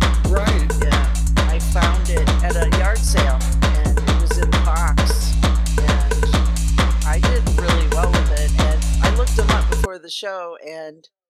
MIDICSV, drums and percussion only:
0, 0, Header, 1, 2, 480
1, 0, Start_track
1, 0, Tempo, 451128
1, 23, Time_signature, 4, 2, 24, 8
1, 10487, End_track
2, 0, Start_track
2, 0, Title_t, "Drums"
2, 23, Note_on_c, 9, 42, 93
2, 24, Note_off_c, 9, 42, 0
2, 24, Note_on_c, 9, 36, 122
2, 24, Note_on_c, 9, 39, 126
2, 24, Note_on_c, 9, 42, 88
2, 130, Note_off_c, 9, 36, 0
2, 131, Note_off_c, 9, 39, 0
2, 131, Note_off_c, 9, 42, 0
2, 148, Note_on_c, 9, 42, 57
2, 149, Note_off_c, 9, 42, 0
2, 149, Note_on_c, 9, 42, 46
2, 255, Note_off_c, 9, 42, 0
2, 257, Note_on_c, 9, 42, 76
2, 264, Note_on_c, 9, 36, 64
2, 264, Note_on_c, 9, 46, 108
2, 363, Note_off_c, 9, 42, 0
2, 370, Note_off_c, 9, 36, 0
2, 370, Note_off_c, 9, 46, 0
2, 388, Note_on_c, 9, 37, 82
2, 388, Note_on_c, 9, 42, 56
2, 390, Note_on_c, 9, 38, 54
2, 494, Note_off_c, 9, 37, 0
2, 494, Note_off_c, 9, 42, 0
2, 496, Note_off_c, 9, 38, 0
2, 504, Note_on_c, 9, 36, 127
2, 504, Note_on_c, 9, 39, 121
2, 504, Note_on_c, 9, 42, 83
2, 509, Note_off_c, 9, 42, 0
2, 509, Note_on_c, 9, 42, 98
2, 513, Note_on_c, 9, 38, 121
2, 610, Note_off_c, 9, 36, 0
2, 610, Note_off_c, 9, 39, 0
2, 616, Note_off_c, 9, 42, 0
2, 619, Note_off_c, 9, 38, 0
2, 628, Note_on_c, 9, 42, 58
2, 734, Note_off_c, 9, 42, 0
2, 744, Note_on_c, 9, 37, 91
2, 744, Note_on_c, 9, 46, 101
2, 757, Note_on_c, 9, 42, 67
2, 850, Note_off_c, 9, 37, 0
2, 850, Note_off_c, 9, 46, 0
2, 863, Note_off_c, 9, 42, 0
2, 868, Note_on_c, 9, 37, 93
2, 868, Note_on_c, 9, 42, 57
2, 974, Note_off_c, 9, 37, 0
2, 974, Note_off_c, 9, 42, 0
2, 984, Note_on_c, 9, 36, 127
2, 984, Note_on_c, 9, 39, 123
2, 984, Note_on_c, 9, 42, 82
2, 988, Note_off_c, 9, 42, 0
2, 988, Note_on_c, 9, 42, 91
2, 1090, Note_off_c, 9, 36, 0
2, 1090, Note_off_c, 9, 39, 0
2, 1095, Note_off_c, 9, 42, 0
2, 1106, Note_on_c, 9, 38, 46
2, 1108, Note_on_c, 9, 42, 58
2, 1212, Note_off_c, 9, 38, 0
2, 1214, Note_off_c, 9, 42, 0
2, 1224, Note_on_c, 9, 46, 110
2, 1225, Note_on_c, 9, 42, 72
2, 1330, Note_off_c, 9, 46, 0
2, 1331, Note_off_c, 9, 42, 0
2, 1348, Note_on_c, 9, 42, 58
2, 1454, Note_off_c, 9, 42, 0
2, 1459, Note_on_c, 9, 38, 121
2, 1464, Note_on_c, 9, 36, 122
2, 1464, Note_on_c, 9, 39, 125
2, 1464, Note_on_c, 9, 42, 84
2, 1470, Note_off_c, 9, 42, 0
2, 1470, Note_on_c, 9, 42, 90
2, 1565, Note_off_c, 9, 38, 0
2, 1570, Note_off_c, 9, 36, 0
2, 1570, Note_off_c, 9, 39, 0
2, 1576, Note_off_c, 9, 42, 0
2, 1584, Note_on_c, 9, 38, 56
2, 1587, Note_on_c, 9, 42, 55
2, 1690, Note_off_c, 9, 38, 0
2, 1694, Note_off_c, 9, 42, 0
2, 1698, Note_on_c, 9, 38, 37
2, 1704, Note_on_c, 9, 46, 98
2, 1705, Note_off_c, 9, 46, 0
2, 1705, Note_on_c, 9, 46, 84
2, 1804, Note_off_c, 9, 38, 0
2, 1811, Note_off_c, 9, 46, 0
2, 1827, Note_on_c, 9, 42, 57
2, 1934, Note_off_c, 9, 42, 0
2, 1943, Note_on_c, 9, 42, 95
2, 1944, Note_off_c, 9, 42, 0
2, 1944, Note_on_c, 9, 36, 127
2, 1944, Note_on_c, 9, 39, 124
2, 1944, Note_on_c, 9, 42, 85
2, 2050, Note_off_c, 9, 36, 0
2, 2050, Note_off_c, 9, 39, 0
2, 2050, Note_off_c, 9, 42, 0
2, 2066, Note_on_c, 9, 38, 44
2, 2067, Note_on_c, 9, 42, 54
2, 2172, Note_off_c, 9, 38, 0
2, 2174, Note_off_c, 9, 42, 0
2, 2184, Note_on_c, 9, 46, 108
2, 2185, Note_on_c, 9, 42, 67
2, 2290, Note_off_c, 9, 46, 0
2, 2292, Note_off_c, 9, 42, 0
2, 2304, Note_on_c, 9, 38, 56
2, 2307, Note_on_c, 9, 37, 83
2, 2307, Note_on_c, 9, 42, 55
2, 2410, Note_off_c, 9, 38, 0
2, 2414, Note_off_c, 9, 37, 0
2, 2414, Note_off_c, 9, 42, 0
2, 2417, Note_on_c, 9, 38, 113
2, 2423, Note_on_c, 9, 36, 127
2, 2424, Note_on_c, 9, 39, 116
2, 2424, Note_on_c, 9, 42, 88
2, 2524, Note_off_c, 9, 38, 0
2, 2530, Note_off_c, 9, 36, 0
2, 2530, Note_off_c, 9, 39, 0
2, 2531, Note_off_c, 9, 42, 0
2, 2547, Note_on_c, 9, 42, 56
2, 2654, Note_off_c, 9, 42, 0
2, 2655, Note_on_c, 9, 42, 70
2, 2664, Note_on_c, 9, 37, 94
2, 2664, Note_on_c, 9, 46, 101
2, 2761, Note_off_c, 9, 42, 0
2, 2770, Note_off_c, 9, 37, 0
2, 2770, Note_off_c, 9, 46, 0
2, 2787, Note_on_c, 9, 37, 92
2, 2787, Note_on_c, 9, 42, 56
2, 2894, Note_off_c, 9, 37, 0
2, 2894, Note_off_c, 9, 42, 0
2, 2904, Note_on_c, 9, 36, 127
2, 2904, Note_on_c, 9, 39, 116
2, 2904, Note_on_c, 9, 42, 81
2, 2906, Note_off_c, 9, 42, 0
2, 2906, Note_on_c, 9, 42, 93
2, 3010, Note_off_c, 9, 36, 0
2, 3010, Note_off_c, 9, 39, 0
2, 3012, Note_off_c, 9, 42, 0
2, 3026, Note_on_c, 9, 38, 48
2, 3028, Note_on_c, 9, 42, 56
2, 3133, Note_off_c, 9, 38, 0
2, 3134, Note_off_c, 9, 42, 0
2, 3144, Note_on_c, 9, 46, 110
2, 3147, Note_on_c, 9, 42, 82
2, 3250, Note_off_c, 9, 46, 0
2, 3254, Note_off_c, 9, 42, 0
2, 3268, Note_on_c, 9, 42, 57
2, 3270, Note_on_c, 9, 38, 41
2, 3374, Note_off_c, 9, 42, 0
2, 3376, Note_off_c, 9, 38, 0
2, 3384, Note_on_c, 9, 36, 126
2, 3384, Note_on_c, 9, 39, 118
2, 3384, Note_on_c, 9, 42, 80
2, 3389, Note_off_c, 9, 42, 0
2, 3389, Note_on_c, 9, 42, 58
2, 3490, Note_off_c, 9, 36, 0
2, 3491, Note_off_c, 9, 39, 0
2, 3495, Note_off_c, 9, 42, 0
2, 3508, Note_on_c, 9, 42, 54
2, 3614, Note_off_c, 9, 42, 0
2, 3620, Note_on_c, 9, 38, 97
2, 3625, Note_on_c, 9, 46, 101
2, 3627, Note_on_c, 9, 42, 73
2, 3726, Note_off_c, 9, 38, 0
2, 3731, Note_off_c, 9, 46, 0
2, 3733, Note_off_c, 9, 42, 0
2, 3748, Note_on_c, 9, 42, 57
2, 3854, Note_off_c, 9, 42, 0
2, 3863, Note_on_c, 9, 36, 127
2, 3864, Note_on_c, 9, 39, 120
2, 3864, Note_on_c, 9, 42, 83
2, 3866, Note_off_c, 9, 42, 0
2, 3866, Note_on_c, 9, 42, 81
2, 3868, Note_on_c, 9, 38, 96
2, 3970, Note_off_c, 9, 36, 0
2, 3971, Note_off_c, 9, 39, 0
2, 3972, Note_off_c, 9, 42, 0
2, 3975, Note_off_c, 9, 38, 0
2, 3982, Note_on_c, 9, 42, 47
2, 3988, Note_off_c, 9, 42, 0
2, 3988, Note_on_c, 9, 42, 53
2, 4094, Note_off_c, 9, 42, 0
2, 4094, Note_on_c, 9, 42, 64
2, 4104, Note_on_c, 9, 36, 67
2, 4104, Note_on_c, 9, 46, 108
2, 4200, Note_off_c, 9, 42, 0
2, 4210, Note_off_c, 9, 36, 0
2, 4210, Note_off_c, 9, 46, 0
2, 4227, Note_on_c, 9, 37, 86
2, 4227, Note_on_c, 9, 42, 52
2, 4229, Note_on_c, 9, 38, 51
2, 4334, Note_off_c, 9, 37, 0
2, 4334, Note_off_c, 9, 42, 0
2, 4335, Note_off_c, 9, 38, 0
2, 4344, Note_on_c, 9, 36, 127
2, 4344, Note_on_c, 9, 39, 114
2, 4344, Note_on_c, 9, 42, 79
2, 4347, Note_on_c, 9, 38, 118
2, 4348, Note_off_c, 9, 42, 0
2, 4348, Note_on_c, 9, 42, 90
2, 4450, Note_off_c, 9, 36, 0
2, 4450, Note_off_c, 9, 39, 0
2, 4453, Note_off_c, 9, 38, 0
2, 4454, Note_off_c, 9, 42, 0
2, 4468, Note_on_c, 9, 42, 54
2, 4574, Note_off_c, 9, 42, 0
2, 4584, Note_on_c, 9, 37, 99
2, 4584, Note_on_c, 9, 46, 101
2, 4586, Note_on_c, 9, 42, 69
2, 4690, Note_off_c, 9, 37, 0
2, 4690, Note_off_c, 9, 46, 0
2, 4692, Note_off_c, 9, 42, 0
2, 4708, Note_on_c, 9, 37, 96
2, 4708, Note_on_c, 9, 42, 53
2, 4814, Note_off_c, 9, 37, 0
2, 4814, Note_off_c, 9, 42, 0
2, 4824, Note_on_c, 9, 36, 124
2, 4824, Note_on_c, 9, 39, 113
2, 4824, Note_on_c, 9, 42, 81
2, 4833, Note_off_c, 9, 42, 0
2, 4833, Note_on_c, 9, 42, 84
2, 4930, Note_off_c, 9, 36, 0
2, 4930, Note_off_c, 9, 39, 0
2, 4939, Note_off_c, 9, 42, 0
2, 4948, Note_on_c, 9, 42, 54
2, 4951, Note_on_c, 9, 38, 45
2, 5055, Note_off_c, 9, 42, 0
2, 5057, Note_off_c, 9, 38, 0
2, 5064, Note_on_c, 9, 46, 112
2, 5070, Note_on_c, 9, 42, 73
2, 5171, Note_off_c, 9, 46, 0
2, 5176, Note_off_c, 9, 42, 0
2, 5188, Note_on_c, 9, 42, 53
2, 5295, Note_off_c, 9, 42, 0
2, 5299, Note_on_c, 9, 42, 85
2, 5303, Note_on_c, 9, 38, 117
2, 5304, Note_off_c, 9, 42, 0
2, 5304, Note_on_c, 9, 36, 122
2, 5304, Note_on_c, 9, 39, 112
2, 5304, Note_on_c, 9, 42, 80
2, 5410, Note_off_c, 9, 36, 0
2, 5410, Note_off_c, 9, 38, 0
2, 5410, Note_off_c, 9, 39, 0
2, 5410, Note_off_c, 9, 42, 0
2, 5422, Note_on_c, 9, 38, 55
2, 5428, Note_on_c, 9, 37, 85
2, 5428, Note_on_c, 9, 42, 53
2, 5528, Note_off_c, 9, 38, 0
2, 5534, Note_off_c, 9, 37, 0
2, 5534, Note_off_c, 9, 42, 0
2, 5540, Note_on_c, 9, 46, 80
2, 5545, Note_off_c, 9, 46, 0
2, 5545, Note_on_c, 9, 46, 96
2, 5548, Note_on_c, 9, 38, 40
2, 5651, Note_off_c, 9, 46, 0
2, 5655, Note_off_c, 9, 38, 0
2, 5668, Note_on_c, 9, 42, 52
2, 5774, Note_off_c, 9, 42, 0
2, 5782, Note_on_c, 9, 42, 87
2, 5784, Note_off_c, 9, 42, 0
2, 5784, Note_on_c, 9, 36, 120
2, 5784, Note_on_c, 9, 39, 118
2, 5784, Note_on_c, 9, 42, 79
2, 5890, Note_off_c, 9, 36, 0
2, 5891, Note_off_c, 9, 39, 0
2, 5891, Note_off_c, 9, 42, 0
2, 5908, Note_on_c, 9, 38, 41
2, 5908, Note_on_c, 9, 42, 51
2, 6015, Note_off_c, 9, 38, 0
2, 6015, Note_off_c, 9, 42, 0
2, 6024, Note_on_c, 9, 46, 106
2, 6024, Note_on_c, 9, 51, 81
2, 6025, Note_on_c, 9, 42, 65
2, 6131, Note_off_c, 9, 42, 0
2, 6131, Note_off_c, 9, 46, 0
2, 6131, Note_off_c, 9, 51, 0
2, 6147, Note_on_c, 9, 38, 57
2, 6148, Note_on_c, 9, 37, 92
2, 6148, Note_on_c, 9, 42, 52
2, 6254, Note_off_c, 9, 38, 0
2, 6255, Note_off_c, 9, 37, 0
2, 6255, Note_off_c, 9, 42, 0
2, 6262, Note_on_c, 9, 42, 92
2, 6264, Note_on_c, 9, 36, 124
2, 6265, Note_off_c, 9, 42, 0
2, 6265, Note_on_c, 9, 39, 116
2, 6265, Note_on_c, 9, 42, 76
2, 6267, Note_on_c, 9, 38, 109
2, 6370, Note_off_c, 9, 36, 0
2, 6371, Note_off_c, 9, 39, 0
2, 6371, Note_off_c, 9, 42, 0
2, 6374, Note_off_c, 9, 38, 0
2, 6388, Note_on_c, 9, 42, 54
2, 6495, Note_off_c, 9, 42, 0
2, 6501, Note_on_c, 9, 42, 70
2, 6504, Note_on_c, 9, 37, 100
2, 6504, Note_on_c, 9, 46, 95
2, 6504, Note_on_c, 9, 51, 83
2, 6607, Note_off_c, 9, 42, 0
2, 6611, Note_off_c, 9, 37, 0
2, 6611, Note_off_c, 9, 46, 0
2, 6611, Note_off_c, 9, 51, 0
2, 6628, Note_on_c, 9, 37, 99
2, 6628, Note_on_c, 9, 42, 52
2, 6734, Note_off_c, 9, 37, 0
2, 6734, Note_off_c, 9, 42, 0
2, 6744, Note_on_c, 9, 36, 118
2, 6744, Note_on_c, 9, 39, 117
2, 6744, Note_on_c, 9, 42, 77
2, 6747, Note_off_c, 9, 42, 0
2, 6747, Note_on_c, 9, 42, 87
2, 6850, Note_off_c, 9, 36, 0
2, 6851, Note_off_c, 9, 39, 0
2, 6853, Note_off_c, 9, 42, 0
2, 6864, Note_on_c, 9, 38, 46
2, 6868, Note_on_c, 9, 42, 52
2, 6971, Note_off_c, 9, 38, 0
2, 6975, Note_off_c, 9, 42, 0
2, 6984, Note_on_c, 9, 46, 108
2, 6984, Note_on_c, 9, 51, 78
2, 6988, Note_on_c, 9, 42, 65
2, 7091, Note_off_c, 9, 46, 0
2, 7091, Note_off_c, 9, 51, 0
2, 7095, Note_off_c, 9, 42, 0
2, 7108, Note_on_c, 9, 42, 52
2, 7215, Note_off_c, 9, 42, 0
2, 7216, Note_on_c, 9, 42, 91
2, 7223, Note_on_c, 9, 38, 113
2, 7224, Note_on_c, 9, 36, 118
2, 7225, Note_off_c, 9, 42, 0
2, 7225, Note_on_c, 9, 39, 115
2, 7225, Note_on_c, 9, 42, 77
2, 7330, Note_off_c, 9, 38, 0
2, 7331, Note_off_c, 9, 36, 0
2, 7331, Note_off_c, 9, 39, 0
2, 7331, Note_off_c, 9, 42, 0
2, 7349, Note_on_c, 9, 42, 50
2, 7455, Note_off_c, 9, 42, 0
2, 7465, Note_on_c, 9, 46, 95
2, 7465, Note_on_c, 9, 51, 83
2, 7467, Note_on_c, 9, 42, 61
2, 7571, Note_off_c, 9, 46, 0
2, 7571, Note_off_c, 9, 51, 0
2, 7573, Note_off_c, 9, 42, 0
2, 7588, Note_on_c, 9, 42, 52
2, 7695, Note_off_c, 9, 42, 0
2, 7700, Note_on_c, 9, 42, 95
2, 7704, Note_on_c, 9, 36, 118
2, 7705, Note_off_c, 9, 42, 0
2, 7705, Note_on_c, 9, 39, 120
2, 7705, Note_on_c, 9, 42, 78
2, 7811, Note_off_c, 9, 36, 0
2, 7811, Note_off_c, 9, 39, 0
2, 7811, Note_off_c, 9, 42, 0
2, 7828, Note_on_c, 9, 42, 52
2, 7833, Note_off_c, 9, 42, 0
2, 7833, Note_on_c, 9, 42, 42
2, 7940, Note_off_c, 9, 42, 0
2, 7944, Note_on_c, 9, 36, 61
2, 7945, Note_on_c, 9, 46, 100
2, 7945, Note_on_c, 9, 51, 82
2, 7952, Note_on_c, 9, 42, 74
2, 8051, Note_off_c, 9, 36, 0
2, 8051, Note_off_c, 9, 46, 0
2, 8051, Note_off_c, 9, 51, 0
2, 8059, Note_off_c, 9, 42, 0
2, 8067, Note_on_c, 9, 38, 49
2, 8069, Note_on_c, 9, 37, 90
2, 8069, Note_on_c, 9, 42, 51
2, 8173, Note_off_c, 9, 38, 0
2, 8175, Note_off_c, 9, 37, 0
2, 8175, Note_off_c, 9, 42, 0
2, 8184, Note_on_c, 9, 36, 119
2, 8184, Note_on_c, 9, 38, 109
2, 8185, Note_on_c, 9, 39, 120
2, 8185, Note_on_c, 9, 42, 76
2, 8193, Note_off_c, 9, 42, 0
2, 8193, Note_on_c, 9, 42, 88
2, 8290, Note_off_c, 9, 38, 0
2, 8291, Note_off_c, 9, 36, 0
2, 8291, Note_off_c, 9, 39, 0
2, 8300, Note_off_c, 9, 42, 0
2, 8309, Note_on_c, 9, 42, 51
2, 8415, Note_off_c, 9, 42, 0
2, 8424, Note_on_c, 9, 37, 100
2, 8424, Note_on_c, 9, 46, 95
2, 8424, Note_on_c, 9, 51, 86
2, 8427, Note_on_c, 9, 42, 77
2, 8531, Note_off_c, 9, 37, 0
2, 8531, Note_off_c, 9, 46, 0
2, 8531, Note_off_c, 9, 51, 0
2, 8534, Note_off_c, 9, 42, 0
2, 8548, Note_on_c, 9, 37, 102
2, 8548, Note_on_c, 9, 42, 52
2, 8654, Note_off_c, 9, 37, 0
2, 8654, Note_off_c, 9, 42, 0
2, 8664, Note_on_c, 9, 36, 117
2, 8664, Note_on_c, 9, 39, 119
2, 8664, Note_on_c, 9, 42, 78
2, 8770, Note_off_c, 9, 36, 0
2, 8771, Note_off_c, 9, 39, 0
2, 8771, Note_off_c, 9, 42, 0
2, 8788, Note_on_c, 9, 42, 53
2, 8791, Note_on_c, 9, 38, 47
2, 8895, Note_off_c, 9, 42, 0
2, 8898, Note_off_c, 9, 38, 0
2, 8904, Note_on_c, 9, 46, 100
2, 8904, Note_on_c, 9, 51, 81
2, 8905, Note_on_c, 9, 42, 65
2, 9011, Note_off_c, 9, 42, 0
2, 9011, Note_off_c, 9, 46, 0
2, 9011, Note_off_c, 9, 51, 0
2, 9028, Note_on_c, 9, 42, 54
2, 9135, Note_off_c, 9, 42, 0
2, 9136, Note_on_c, 9, 38, 114
2, 9143, Note_on_c, 9, 42, 84
2, 9144, Note_off_c, 9, 42, 0
2, 9144, Note_on_c, 9, 36, 113
2, 9144, Note_on_c, 9, 39, 120
2, 9144, Note_on_c, 9, 42, 79
2, 9243, Note_off_c, 9, 38, 0
2, 9250, Note_off_c, 9, 36, 0
2, 9251, Note_off_c, 9, 39, 0
2, 9251, Note_off_c, 9, 42, 0
2, 9259, Note_on_c, 9, 38, 54
2, 9268, Note_on_c, 9, 42, 50
2, 9365, Note_off_c, 9, 38, 0
2, 9374, Note_off_c, 9, 42, 0
2, 9381, Note_on_c, 9, 46, 77
2, 9382, Note_on_c, 9, 38, 40
2, 9385, Note_off_c, 9, 46, 0
2, 9385, Note_on_c, 9, 46, 92
2, 9385, Note_on_c, 9, 51, 85
2, 9489, Note_off_c, 9, 38, 0
2, 9491, Note_off_c, 9, 46, 0
2, 9491, Note_off_c, 9, 51, 0
2, 9508, Note_on_c, 9, 42, 51
2, 9615, Note_off_c, 9, 42, 0
2, 9624, Note_on_c, 9, 36, 115
2, 9624, Note_on_c, 9, 39, 127
2, 9624, Note_on_c, 9, 42, 82
2, 9625, Note_off_c, 9, 42, 0
2, 9625, Note_on_c, 9, 42, 90
2, 9730, Note_off_c, 9, 36, 0
2, 9731, Note_off_c, 9, 39, 0
2, 9732, Note_off_c, 9, 42, 0
2, 9748, Note_on_c, 9, 42, 54
2, 9751, Note_on_c, 9, 38, 42
2, 9854, Note_off_c, 9, 42, 0
2, 9857, Note_off_c, 9, 38, 0
2, 9864, Note_on_c, 9, 46, 101
2, 9864, Note_on_c, 9, 51, 83
2, 9869, Note_on_c, 9, 42, 71
2, 9971, Note_off_c, 9, 46, 0
2, 9971, Note_off_c, 9, 51, 0
2, 9975, Note_off_c, 9, 42, 0
2, 9988, Note_on_c, 9, 37, 88
2, 9988, Note_on_c, 9, 38, 64
2, 9988, Note_on_c, 9, 42, 52
2, 10094, Note_off_c, 9, 38, 0
2, 10095, Note_off_c, 9, 37, 0
2, 10095, Note_off_c, 9, 42, 0
2, 10100, Note_on_c, 9, 42, 87
2, 10104, Note_on_c, 9, 36, 117
2, 10105, Note_off_c, 9, 42, 0
2, 10105, Note_on_c, 9, 39, 123
2, 10105, Note_on_c, 9, 42, 81
2, 10108, Note_on_c, 9, 38, 122
2, 10210, Note_off_c, 9, 36, 0
2, 10211, Note_off_c, 9, 39, 0
2, 10211, Note_off_c, 9, 42, 0
2, 10214, Note_off_c, 9, 38, 0
2, 10228, Note_on_c, 9, 42, 54
2, 10335, Note_off_c, 9, 42, 0
2, 10344, Note_on_c, 9, 37, 97
2, 10344, Note_on_c, 9, 46, 94
2, 10344, Note_on_c, 9, 51, 85
2, 10345, Note_on_c, 9, 42, 66
2, 10451, Note_off_c, 9, 37, 0
2, 10451, Note_off_c, 9, 42, 0
2, 10451, Note_off_c, 9, 46, 0
2, 10451, Note_off_c, 9, 51, 0
2, 10487, End_track
0, 0, End_of_file